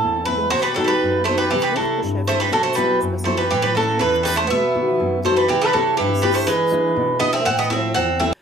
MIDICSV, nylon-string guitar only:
0, 0, Header, 1, 2, 480
1, 0, Start_track
1, 0, Tempo, 495050
1, 505, Time_signature, 2, 2, 24, 8
1, 8080, End_track
2, 0, Start_track
2, 0, Title_t, "Nylon-string guitar"
2, 0, Program_c, 0, 24
2, 0, Note_on_c, 0, 57, 51
2, 0, Note_on_c, 0, 60, 45
2, 0, Note_on_c, 0, 64, 52
2, 28, Note_on_c, 0, 40, 62
2, 162, Note_off_c, 0, 57, 0
2, 165, Note_off_c, 0, 60, 0
2, 169, Note_off_c, 0, 64, 0
2, 260, Note_on_c, 0, 57, 49
2, 267, Note_on_c, 0, 60, 45
2, 271, Note_on_c, 0, 64, 55
2, 456, Note_off_c, 0, 57, 0
2, 458, Note_off_c, 0, 64, 0
2, 459, Note_off_c, 0, 60, 0
2, 494, Note_off_c, 0, 40, 0
2, 511, Note_on_c, 0, 47, 67
2, 747, Note_on_c, 0, 66, 50
2, 751, Note_on_c, 0, 59, 44
2, 757, Note_on_c, 0, 63, 54
2, 977, Note_off_c, 0, 47, 0
2, 993, Note_on_c, 0, 42, 61
2, 1133, Note_off_c, 0, 66, 0
2, 1136, Note_off_c, 0, 59, 0
2, 1138, Note_off_c, 0, 63, 0
2, 1238, Note_on_c, 0, 54, 47
2, 1243, Note_on_c, 0, 59, 42
2, 1249, Note_on_c, 0, 63, 52
2, 1428, Note_off_c, 0, 54, 0
2, 1431, Note_off_c, 0, 59, 0
2, 1433, Note_off_c, 0, 63, 0
2, 1459, Note_off_c, 0, 42, 0
2, 1479, Note_on_c, 0, 48, 68
2, 1727, Note_on_c, 0, 55, 50
2, 1728, Note_on_c, 0, 60, 42
2, 1733, Note_on_c, 0, 64, 54
2, 1943, Note_off_c, 0, 48, 0
2, 1965, Note_on_c, 0, 43, 61
2, 2107, Note_off_c, 0, 55, 0
2, 2107, Note_off_c, 0, 60, 0
2, 2111, Note_off_c, 0, 64, 0
2, 2202, Note_on_c, 0, 55, 46
2, 2206, Note_on_c, 0, 60, 45
2, 2212, Note_on_c, 0, 64, 52
2, 2392, Note_off_c, 0, 55, 0
2, 2395, Note_off_c, 0, 60, 0
2, 2395, Note_off_c, 0, 64, 0
2, 2427, Note_off_c, 0, 43, 0
2, 2441, Note_on_c, 0, 47, 69
2, 2686, Note_on_c, 0, 54, 52
2, 2691, Note_on_c, 0, 59, 43
2, 2692, Note_on_c, 0, 64, 55
2, 2905, Note_off_c, 0, 47, 0
2, 2925, Note_on_c, 0, 42, 68
2, 3068, Note_off_c, 0, 54, 0
2, 3069, Note_off_c, 0, 59, 0
2, 3071, Note_off_c, 0, 64, 0
2, 3160, Note_on_c, 0, 54, 49
2, 3165, Note_on_c, 0, 59, 44
2, 3169, Note_on_c, 0, 64, 52
2, 3351, Note_off_c, 0, 54, 0
2, 3354, Note_off_c, 0, 59, 0
2, 3357, Note_off_c, 0, 64, 0
2, 3388, Note_off_c, 0, 42, 0
2, 3410, Note_on_c, 0, 45, 67
2, 3650, Note_on_c, 0, 57, 46
2, 3656, Note_on_c, 0, 61, 45
2, 3661, Note_on_c, 0, 64, 51
2, 3871, Note_off_c, 0, 45, 0
2, 3885, Note_on_c, 0, 40, 65
2, 4030, Note_off_c, 0, 57, 0
2, 4033, Note_off_c, 0, 61, 0
2, 4036, Note_off_c, 0, 64, 0
2, 4126, Note_on_c, 0, 57, 51
2, 4131, Note_on_c, 0, 61, 43
2, 4138, Note_on_c, 0, 64, 59
2, 4315, Note_off_c, 0, 57, 0
2, 4319, Note_off_c, 0, 61, 0
2, 4321, Note_off_c, 0, 64, 0
2, 4348, Note_off_c, 0, 40, 0
2, 4370, Note_on_c, 0, 47, 69
2, 4602, Note_on_c, 0, 59, 49
2, 4607, Note_on_c, 0, 51, 44
2, 4613, Note_on_c, 0, 66, 55
2, 4830, Note_off_c, 0, 47, 0
2, 4847, Note_on_c, 0, 42, 65
2, 4985, Note_off_c, 0, 59, 0
2, 4988, Note_off_c, 0, 51, 0
2, 4989, Note_off_c, 0, 66, 0
2, 5084, Note_on_c, 0, 59, 51
2, 5089, Note_on_c, 0, 63, 44
2, 5089, Note_on_c, 0, 66, 55
2, 5274, Note_off_c, 0, 59, 0
2, 5276, Note_off_c, 0, 63, 0
2, 5277, Note_off_c, 0, 66, 0
2, 5308, Note_off_c, 0, 42, 0
2, 5333, Note_on_c, 0, 48, 69
2, 5566, Note_on_c, 0, 60, 48
2, 5574, Note_on_c, 0, 64, 46
2, 5576, Note_on_c, 0, 67, 53
2, 5790, Note_off_c, 0, 48, 0
2, 5813, Note_on_c, 0, 43, 65
2, 5947, Note_off_c, 0, 60, 0
2, 5949, Note_off_c, 0, 64, 0
2, 5951, Note_off_c, 0, 67, 0
2, 6041, Note_on_c, 0, 60, 49
2, 6049, Note_on_c, 0, 64, 44
2, 6053, Note_on_c, 0, 67, 54
2, 6231, Note_off_c, 0, 60, 0
2, 6236, Note_off_c, 0, 64, 0
2, 6236, Note_off_c, 0, 67, 0
2, 6269, Note_off_c, 0, 43, 0
2, 6280, Note_on_c, 0, 52, 69
2, 6510, Note_on_c, 0, 62, 46
2, 6515, Note_on_c, 0, 64, 46
2, 6520, Note_on_c, 0, 68, 57
2, 6741, Note_off_c, 0, 52, 0
2, 6751, Note_on_c, 0, 47, 65
2, 6893, Note_off_c, 0, 62, 0
2, 6897, Note_off_c, 0, 64, 0
2, 6899, Note_off_c, 0, 68, 0
2, 6986, Note_on_c, 0, 62, 51
2, 6994, Note_on_c, 0, 64, 46
2, 6994, Note_on_c, 0, 68, 56
2, 7179, Note_off_c, 0, 62, 0
2, 7183, Note_off_c, 0, 68, 0
2, 7184, Note_off_c, 0, 64, 0
2, 7215, Note_off_c, 0, 47, 0
2, 7233, Note_on_c, 0, 45, 70
2, 7469, Note_on_c, 0, 60, 50
2, 7472, Note_on_c, 0, 64, 48
2, 7474, Note_on_c, 0, 69, 55
2, 7693, Note_off_c, 0, 45, 0
2, 7716, Note_on_c, 0, 40, 65
2, 7850, Note_off_c, 0, 60, 0
2, 7850, Note_off_c, 0, 64, 0
2, 7853, Note_off_c, 0, 69, 0
2, 7951, Note_on_c, 0, 60, 54
2, 7956, Note_on_c, 0, 64, 45
2, 7961, Note_on_c, 0, 69, 57
2, 8080, Note_off_c, 0, 40, 0
2, 8080, Note_off_c, 0, 60, 0
2, 8080, Note_off_c, 0, 64, 0
2, 8080, Note_off_c, 0, 69, 0
2, 8080, End_track
0, 0, End_of_file